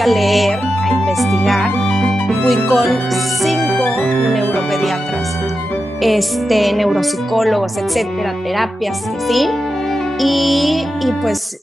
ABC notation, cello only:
X:1
M:2/4
L:1/16
Q:1/4=106
K:G
V:1 name="Cello" clef=bass
G,,4 F,,4 | G,,4 G,,4 | C,4 C,4 | B,,4 C,4 |
D,4 E,,4 | D,,4 D,,4 | D,2 B,,2 A,,2 G,, E,, | F,,4 z2 G,, A,, |
D,,8 | E,,4 F,,4 |]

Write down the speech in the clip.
a leer, a investigar, fui con cinco neuropediatras, este, neuropsicólogos, etcétera, terapias y así, y, pues